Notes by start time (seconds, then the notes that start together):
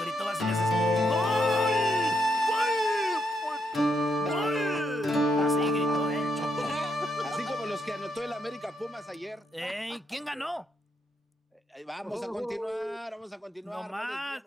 Already playing: D4 D5
0.40 A2 A4 A5
0.71 F3
0.96 A3
1.24 C4
1.52 F4
3.75 D3 D4 D5
4.29 F5
4.43 D5
4.55 C5
4.67 D5
5.04 D3
5.08 A3
5.13 D4 D5